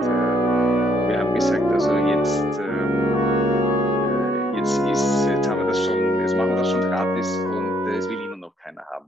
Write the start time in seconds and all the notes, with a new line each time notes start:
0.01 B1 B3 F#4 G#4 D5
0.48 F#4
0.91 G#4
1.37 C#4
1.60 F4
1.79 D2 D4 F#4 D5
2.23 G#4
2.68 C#2 A#3 F#4 A#4 C#5
3.15 F#4
3.61 G#4
4.07 B3 F#4
4.53 C#2 G#3 F4 B4
5.02 G#4
5.51 F#2 F#3 F#4 A#4
6.50 D#5
6.98 C#5
7.46 B4
7.94 A#4